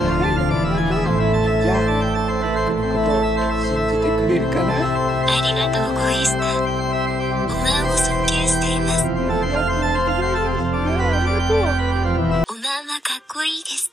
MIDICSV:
0, 0, Header, 1, 2, 480
1, 0, Start_track
1, 0, Tempo, 545951
1, 930, Time_signature, 3, 2, 24, 8
1, 2377, Tempo, 531915
1, 3817, Tempo, 524934
1, 11261, End_track
2, 0, Start_track
2, 0, Title_t, "Pipe organ"
2, 0, Program_c, 0, 19
2, 0, Note_on_c, 0, 26, 99
2, 0, Note_on_c, 0, 38, 88
2, 86, Note_on_c, 0, 65, 72
2, 194, Note_off_c, 0, 65, 0
2, 198, Note_on_c, 0, 81, 88
2, 309, Note_off_c, 0, 81, 0
2, 321, Note_on_c, 0, 77, 77
2, 426, Note_off_c, 0, 77, 0
2, 429, Note_off_c, 0, 26, 0
2, 430, Note_off_c, 0, 38, 0
2, 441, Note_on_c, 0, 40, 90
2, 442, Note_on_c, 0, 28, 90
2, 442, Note_on_c, 0, 74, 69
2, 552, Note_off_c, 0, 74, 0
2, 563, Note_on_c, 0, 64, 75
2, 672, Note_off_c, 0, 64, 0
2, 681, Note_on_c, 0, 80, 86
2, 792, Note_off_c, 0, 80, 0
2, 801, Note_on_c, 0, 76, 71
2, 907, Note_off_c, 0, 76, 0
2, 912, Note_off_c, 0, 40, 0
2, 913, Note_off_c, 0, 28, 0
2, 925, Note_on_c, 0, 72, 74
2, 926, Note_on_c, 0, 33, 76
2, 927, Note_on_c, 0, 45, 75
2, 1036, Note_off_c, 0, 72, 0
2, 1048, Note_on_c, 0, 64, 66
2, 1158, Note_off_c, 0, 64, 0
2, 1172, Note_on_c, 0, 81, 84
2, 1280, Note_off_c, 0, 81, 0
2, 1287, Note_on_c, 0, 76, 77
2, 1398, Note_off_c, 0, 76, 0
2, 1409, Note_on_c, 0, 81, 69
2, 1519, Note_off_c, 0, 81, 0
2, 1528, Note_on_c, 0, 72, 63
2, 1639, Note_off_c, 0, 72, 0
2, 1648, Note_on_c, 0, 62, 50
2, 1648, Note_on_c, 0, 81, 70
2, 1753, Note_off_c, 0, 62, 0
2, 1759, Note_off_c, 0, 81, 0
2, 1769, Note_on_c, 0, 79, 61
2, 1874, Note_off_c, 0, 79, 0
2, 1886, Note_on_c, 0, 81, 76
2, 1998, Note_off_c, 0, 81, 0
2, 2008, Note_on_c, 0, 72, 64
2, 2119, Note_off_c, 0, 72, 0
2, 2130, Note_on_c, 0, 57, 53
2, 2130, Note_on_c, 0, 71, 58
2, 2235, Note_off_c, 0, 71, 0
2, 2240, Note_off_c, 0, 57, 0
2, 2249, Note_on_c, 0, 72, 60
2, 2339, Note_off_c, 0, 33, 0
2, 2339, Note_off_c, 0, 45, 0
2, 2354, Note_off_c, 0, 72, 0
2, 2366, Note_on_c, 0, 45, 80
2, 2367, Note_on_c, 0, 33, 84
2, 2484, Note_on_c, 0, 60, 65
2, 2597, Note_off_c, 0, 60, 0
2, 2610, Note_on_c, 0, 64, 70
2, 2721, Note_off_c, 0, 64, 0
2, 2730, Note_on_c, 0, 69, 71
2, 2840, Note_off_c, 0, 69, 0
2, 2850, Note_on_c, 0, 76, 101
2, 2960, Note_off_c, 0, 76, 0
2, 2978, Note_on_c, 0, 72, 66
2, 3084, Note_off_c, 0, 72, 0
2, 3094, Note_on_c, 0, 76, 68
2, 3202, Note_off_c, 0, 76, 0
2, 3213, Note_on_c, 0, 72, 64
2, 3322, Note_off_c, 0, 72, 0
2, 3330, Note_on_c, 0, 76, 66
2, 3440, Note_off_c, 0, 76, 0
2, 3451, Note_on_c, 0, 69, 67
2, 3561, Note_off_c, 0, 69, 0
2, 3570, Note_on_c, 0, 64, 59
2, 3680, Note_off_c, 0, 64, 0
2, 3695, Note_on_c, 0, 52, 54
2, 3775, Note_off_c, 0, 33, 0
2, 3775, Note_off_c, 0, 45, 0
2, 3798, Note_off_c, 0, 52, 0
2, 3811, Note_on_c, 0, 48, 88
2, 3812, Note_on_c, 0, 36, 81
2, 3933, Note_on_c, 0, 60, 58
2, 4043, Note_off_c, 0, 60, 0
2, 4052, Note_on_c, 0, 64, 66
2, 4163, Note_off_c, 0, 64, 0
2, 4173, Note_on_c, 0, 69, 68
2, 4284, Note_off_c, 0, 69, 0
2, 4293, Note_on_c, 0, 76, 90
2, 4404, Note_off_c, 0, 76, 0
2, 4413, Note_on_c, 0, 72, 73
2, 4524, Note_off_c, 0, 72, 0
2, 4535, Note_on_c, 0, 76, 69
2, 4646, Note_off_c, 0, 76, 0
2, 4661, Note_on_c, 0, 72, 67
2, 4769, Note_off_c, 0, 72, 0
2, 4776, Note_on_c, 0, 76, 72
2, 4886, Note_off_c, 0, 76, 0
2, 4894, Note_on_c, 0, 69, 66
2, 5004, Note_off_c, 0, 69, 0
2, 5014, Note_on_c, 0, 64, 59
2, 5123, Note_off_c, 0, 64, 0
2, 5132, Note_on_c, 0, 57, 59
2, 5220, Note_off_c, 0, 48, 0
2, 5221, Note_off_c, 0, 36, 0
2, 5237, Note_off_c, 0, 57, 0
2, 5252, Note_on_c, 0, 48, 83
2, 5255, Note_on_c, 0, 36, 92
2, 5371, Note_on_c, 0, 60, 65
2, 5481, Note_off_c, 0, 60, 0
2, 5493, Note_on_c, 0, 67, 67
2, 5603, Note_off_c, 0, 67, 0
2, 5608, Note_on_c, 0, 72, 70
2, 5721, Note_off_c, 0, 72, 0
2, 5730, Note_on_c, 0, 76, 72
2, 5842, Note_off_c, 0, 76, 0
2, 5853, Note_on_c, 0, 72, 67
2, 5964, Note_off_c, 0, 72, 0
2, 5978, Note_on_c, 0, 79, 94
2, 6088, Note_off_c, 0, 79, 0
2, 6099, Note_on_c, 0, 72, 75
2, 6208, Note_off_c, 0, 72, 0
2, 6217, Note_on_c, 0, 76, 74
2, 6327, Note_off_c, 0, 76, 0
2, 6342, Note_on_c, 0, 72, 65
2, 6450, Note_off_c, 0, 72, 0
2, 6462, Note_on_c, 0, 67, 65
2, 6570, Note_off_c, 0, 67, 0
2, 6584, Note_on_c, 0, 55, 60
2, 6664, Note_off_c, 0, 48, 0
2, 6665, Note_off_c, 0, 36, 0
2, 6686, Note_off_c, 0, 55, 0
2, 6699, Note_on_c, 0, 28, 94
2, 6699, Note_on_c, 0, 40, 91
2, 6826, Note_on_c, 0, 60, 73
2, 6933, Note_off_c, 0, 60, 0
2, 6944, Note_on_c, 0, 67, 75
2, 7052, Note_off_c, 0, 67, 0
2, 7062, Note_on_c, 0, 72, 75
2, 7171, Note_off_c, 0, 72, 0
2, 7184, Note_on_c, 0, 79, 105
2, 7292, Note_off_c, 0, 79, 0
2, 7301, Note_on_c, 0, 72, 72
2, 7411, Note_off_c, 0, 72, 0
2, 7419, Note_on_c, 0, 79, 75
2, 7530, Note_off_c, 0, 79, 0
2, 7544, Note_on_c, 0, 72, 77
2, 7652, Note_off_c, 0, 72, 0
2, 7666, Note_on_c, 0, 79, 78
2, 7774, Note_off_c, 0, 79, 0
2, 7785, Note_on_c, 0, 72, 71
2, 7893, Note_off_c, 0, 72, 0
2, 7907, Note_on_c, 0, 67, 70
2, 8014, Note_off_c, 0, 67, 0
2, 8023, Note_on_c, 0, 52, 62
2, 8107, Note_off_c, 0, 28, 0
2, 8107, Note_off_c, 0, 40, 0
2, 8127, Note_off_c, 0, 52, 0
2, 8144, Note_on_c, 0, 29, 99
2, 8144, Note_on_c, 0, 41, 91
2, 8266, Note_on_c, 0, 60, 74
2, 8372, Note_off_c, 0, 60, 0
2, 8386, Note_on_c, 0, 69, 80
2, 8492, Note_off_c, 0, 69, 0
2, 8501, Note_on_c, 0, 72, 86
2, 8609, Note_off_c, 0, 72, 0
2, 8623, Note_on_c, 0, 77, 83
2, 8730, Note_off_c, 0, 77, 0
2, 8745, Note_on_c, 0, 72, 82
2, 8852, Note_off_c, 0, 72, 0
2, 8865, Note_on_c, 0, 81, 115
2, 8972, Note_off_c, 0, 81, 0
2, 8981, Note_on_c, 0, 72, 92
2, 9090, Note_off_c, 0, 72, 0
2, 9100, Note_on_c, 0, 77, 84
2, 9209, Note_off_c, 0, 77, 0
2, 9227, Note_on_c, 0, 72, 86
2, 9333, Note_off_c, 0, 72, 0
2, 9347, Note_on_c, 0, 69, 80
2, 9453, Note_off_c, 0, 69, 0
2, 9464, Note_on_c, 0, 48, 74
2, 9546, Note_off_c, 0, 29, 0
2, 9546, Note_off_c, 0, 41, 0
2, 9566, Note_off_c, 0, 48, 0
2, 9580, Note_on_c, 0, 41, 102
2, 9582, Note_on_c, 0, 29, 99
2, 9701, Note_on_c, 0, 62, 81
2, 9808, Note_off_c, 0, 62, 0
2, 9822, Note_on_c, 0, 67, 76
2, 9928, Note_off_c, 0, 67, 0
2, 9940, Note_on_c, 0, 71, 86
2, 10047, Note_off_c, 0, 71, 0
2, 10059, Note_on_c, 0, 79, 116
2, 10166, Note_off_c, 0, 79, 0
2, 10182, Note_on_c, 0, 74, 86
2, 10287, Note_off_c, 0, 74, 0
2, 10303, Note_on_c, 0, 79, 80
2, 10408, Note_off_c, 0, 79, 0
2, 10419, Note_on_c, 0, 74, 85
2, 10525, Note_off_c, 0, 74, 0
2, 10544, Note_on_c, 0, 79, 89
2, 10648, Note_off_c, 0, 79, 0
2, 10662, Note_on_c, 0, 71, 76
2, 10767, Note_off_c, 0, 71, 0
2, 10778, Note_on_c, 0, 67, 79
2, 10884, Note_off_c, 0, 67, 0
2, 10900, Note_on_c, 0, 53, 66
2, 10978, Note_off_c, 0, 41, 0
2, 10979, Note_off_c, 0, 29, 0
2, 11001, Note_off_c, 0, 53, 0
2, 11014, Note_on_c, 0, 28, 103
2, 11017, Note_on_c, 0, 40, 100
2, 11139, Note_on_c, 0, 64, 74
2, 11245, Note_off_c, 0, 64, 0
2, 11261, Note_off_c, 0, 28, 0
2, 11261, Note_off_c, 0, 40, 0
2, 11261, End_track
0, 0, End_of_file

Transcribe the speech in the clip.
じゃあ、僕のことを信じてくれるかな？ありがとうごいした。おまんを尊敬しています。ありがとうございます。じゃあ、ありがとう。おまんはかっこいいです。